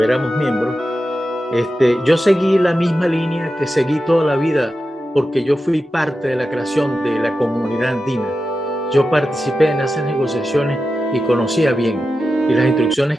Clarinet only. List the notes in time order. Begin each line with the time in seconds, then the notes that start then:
Already playing: F#4
0.32 B4
1.81 G4
2.34 G4
2.88 F#4
6.04 D4
7.64 B4
8.17 A4
8.96 F#4
9.21 G4
10.23 E4
11.95 C4
12.20 D#4